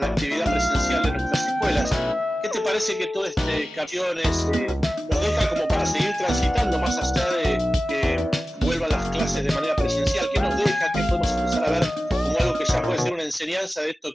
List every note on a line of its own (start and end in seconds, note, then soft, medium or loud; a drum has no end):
0.02 0.24 A1 medium
0.02 0.14 A3 medium
0.02 0.11 C#4 medium
0.02 0.14 E4 medium
0.02 0.14 F#4 medium
0.02 0.14 D5 medium
0.02 closed hi-hat soft
0.17 snare loud
0.17 high conga medium
0.31 0.75 A3 medium
0.31 0.75 E4 medium
0.31 0.75 F#4 medium
0.31 0.75 E5 medium
0.31 closed hi-hat medium
0.46 0.68 B1 medium
0.46 0.55 D4 medium
0.46 1.06 F5 loud
0.46 kick medium
0.46 closed hi-hat medium
0.61 closed hi-hat medium
0.75 0.97 C2 loud
0.75 1.45 A#3 medium
0.75 1.45 D4 medium
0.75 1.45 F4 medium
0.75 1.45 C5 medium
0.75 muted clean electric guitar stroke soft
0.75 kick loud
0.75 closed hi-hat medium
0.75 muted conga medium
0.90 0.98 C4 medium
0.90 closed hi-hat soft
1.04 1.26 C2 loud
1.04 1.13 A#3 medium
1.04 1.84 G5 loud
1.04 kick loud
1.04 closed hi-hat medium
1.04 muted conga soft
1.04 low conga medium
1.19 closed hi-hat soft
1.33 snare loud
1.33 high conga medium
1.48 1.57 C4 medium
1.48 closed hi-hat medium
1.62 1.85 B1 medium
1.62 1.90 A3 medium
1.62 1.90 C#4 medium
1.62 1.90 E4 medium
1.62 1.91 B4 medium
1.62 muted clean electric guitar stroke soft
1.62 open hi-hat medium
1.62 high conga medium
1.77 1.86 B3 medium
1.77 kick medium
1.77 closed hi-hat medium
1.85 1.94 D#5 medium
1.91 2.11 B1 loud
1.91 2.11 A3 medium
1.91 2.11 C#4 medium
1.91 2.11 E4 medium
1.91 2.11 B4 loud
1.91 2.52 E5 loud
1.91 kick loud
1.91 snare loud
1.91 crash medium
2.51 3.67 A4 medium
3.37 3.57 B1 loud
3.37 3.57 A3 medium
3.37 3.57 D#4 medium
3.37 3.57 G4 medium
3.37 3.57 B4 medium
3.37 kick loud
3.37 snare loud
3.37 crash medium
4.24 4.57 E2 loud
4.24 4.71 G#3 medium
4.24 4.71 E4 medium
4.24 4.72 F#4 medium
4.24 4.72 D#5 medium
4.24 kick loud
4.24 closed hi-hat loud
4.24 muted conga soft
4.39 muted clean electric guitar stroke soft
4.39 closed hi-hat medium
4.53 4.63 B3 medium
4.53 closed hi-hat medium
4.68 4.90 C#2 medium
4.68 4.77 C#4 medium
4.68 closed hi-hat soft
4.83 4.96 E5 medium
4.83 muted clean electric guitar stroke soft
4.83 snare loud
4.83 high conga medium
4.97 5.06 D#4 medium
4.97 closed hi-hat medium
5.12 5.45 D#2 medium
5.12 5.21 E4 medium
5.12 5.72 D#5 loud
5.12 kick medium
5.12 closed hi-hat medium
5.27 closed hi-hat medium
5.41 kick loud
5.41 closed hi-hat medium
5.41 muted conga medium
5.56 5.64 C#4 medium
5.56 closed hi-hat medium
5.70 5.92 E2 loud
5.70 6.05 G#3 medium
5.70 6.05 E4 medium
5.70 6.06 F#4 medium
5.70 6.06 D#5 medium
5.70 5.99 G#5 loud
5.70 muted clean electric guitar stroke soft
5.70 kick loud
5.70 closed hi-hat medium
5.70 muted conga medium
5.85 5.94 C#4 medium
5.85 closed hi-hat soft
5.99 6.27 G#5 loud
5.99 snare loud
5.99 high conga medium
6.14 closed hi-hat medium
6.28 6.51 C2 loud
6.28 6.37 B3 medium
6.28 7.21 C4 medium
6.28 7.22 E4 medium
6.28 7.22 B4 medium
6.28 7.22 D5 medium
6.28 7.18 F#5 loud
6.28 open hi-hat medium
6.28 high conga medium
6.43 kick medium
6.43 closed hi-hat medium
6.58 6.91 C2 loud
6.58 kick loud
6.58 closed hi-hat loud
6.58 muted conga soft
6.72 muted clean electric guitar stroke soft
6.72 closed hi-hat medium
6.86 6.96 B3 medium
6.86 closed hi-hat medium
6.86 muted conga soft
7.01 7.23 C2 medium
7.01 7.10 C4 medium
7.01 closed hi-hat soft
7.16 7.45 E5 medium
7.16 muted clean electric guitar stroke soft
7.16 snare loud
7.16 high conga medium
7.30 7.39 E4 medium
7.30 closed hi-hat medium
7.45 7.78 B1 loud
7.45 7.54 F#4 medium
7.45 8.58 E5 loud
7.45 kick medium
7.45 closed hi-hat medium
7.59 closed hi-hat medium
7.74 kick loud
7.74 closed hi-hat medium
7.74 muted conga medium
7.89 7.98 E4 medium
7.89 closed hi-hat medium
8.03 8.25 E2 loud
8.03 8.38 C4 medium
8.03 8.38 E4 medium
8.03 8.38 B4 medium
8.03 8.39 D5 medium
8.03 muted clean electric guitar stroke soft
8.03 kick loud
8.03 closed hi-hat medium
8.03 muted conga soft
8.18 8.27 E4 medium
8.18 closed hi-hat soft
8.32 snare loud
8.32 high conga medium
8.47 closed hi-hat medium
8.61 8.83 E1 loud
8.61 8.70 B3 medium
8.61 kick medium
8.61 open hi-hat medium
8.61 high conga medium
8.76 closed hi-hat medium
8.90 9.36 F#1 loud
8.90 9.37 A#3 medium
8.90 9.38 F#4 medium
8.90 9.38 G#4 medium
8.90 9.38 F5 medium
8.90 kick loud
8.90 closed hi-hat loud
8.90 muted conga soft
9.05 muted clean electric guitar stroke soft
9.05 closed hi-hat medium
9.19 9.29 A#3 medium
9.19 closed hi-hat medium
9.19 muted conga soft
9.34 9.56 G#1 medium
9.34 9.43 C#4 medium
9.34 closed hi-hat soft
9.49 9.80 D#5 medium
9.49 muted clean electric guitar stroke soft
9.49 snare loud
9.49 high conga medium
9.63 9.72 F4 medium
9.63 closed hi-hat medium
9.78 10.11 A#1 medium
9.78 9.87 F#4 medium
9.78 10.38 C#5 loud
9.78 kick medium
9.78 closed hi-hat medium
9.93 closed hi-hat medium
10.07 kick loud
10.07 closed hi-hat medium
10.07 muted conga medium
10.22 10.30 C#4 medium
10.22 closed hi-hat medium
10.35 10.58 C#2 loud
10.35 10.71 A#3 medium
10.35 10.71 F#4 medium
10.35 10.71 G#4 medium
10.35 10.72 F5 medium
10.35 10.65 G#5 loud
10.35 muted clean electric guitar stroke soft
10.35 kick loud
10.35 closed hi-hat medium
10.35 muted conga soft
10.51 10.60 C#4 medium
10.51 closed hi-hat soft
10.65 10.93 G#5 loud
10.65 snare loud
10.65 high conga medium
10.80 closed hi-hat medium
10.94 11.25 G#1 loud
10.94 11.03 G#3 medium
10.94 11.84 F5 loud
10.94 open hi-hat medium
10.94 high conga medium
11.09 kick medium
11.09 closed hi-hat medium
11.23 11.56 B1 loud
11.23 11.70 B3 medium
11.23 11.70 D#4 medium
11.23 11.71 A#4 medium
11.23 11.71 C#5 medium
11.23 kick loud
11.23 closed hi-hat loud
11.23 muted conga soft
11.37 muted clean electric guitar stroke soft
11.37 closed hi-hat medium
11.52 11.62 B3 medium
11.52 closed hi-hat medium
11.67 11.89 B1 loud
11.67 11.76 C#4 medium
11.67 closed hi-hat soft
11.82 12.11 D#5 medium
11.82 muted clean electric guitar stroke soft
11.82 snare loud
11.82 high conga medium
11.96 12.05 D#4 medium
11.96 closed hi-hat medium
12.11 12.33 B1 medium
12.11 12.20 F#4 medium
12.11 13.12 D#5 medium
12.11 kick medium
12.11 open hi-hat medium
12.25 closed hi-hat medium
12.40 12.51 B2 loud
12.40 kick loud
12.40 closed hi-hat medium
12.40 muted conga medium
12.54 12.63 C#4 medium
12.54 closed hi-hat medium
12.69 12.80 B2 loud
12.69 13.04 B3 medium
12.69 13.04 D#4 medium
12.69 13.05 A#4 medium
12.69 13.05 C#5 medium
12.69 muted clean electric guitar stroke soft
12.69 kick loud
12.69 closed hi-hat medium
12.69 muted conga soft
12.69 low conga medium
12.83 12.95 A#2 loud
12.83 12.92 C#4 medium
12.83 closed hi-hat soft
12.98 13.09 B2 loud
12.98 high tom medium
12.98 high conga medium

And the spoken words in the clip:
la actividad presencial de nuestras escuelas. ¿Qué te parece que todo este canciones eh, nos deja como para seguir transitando más allá de que vuelvan las clases de manera presencial? ¿Qué nos deja? ¿Qué podemos empezar a ver como algo que ya puede ser una enseñanza de esto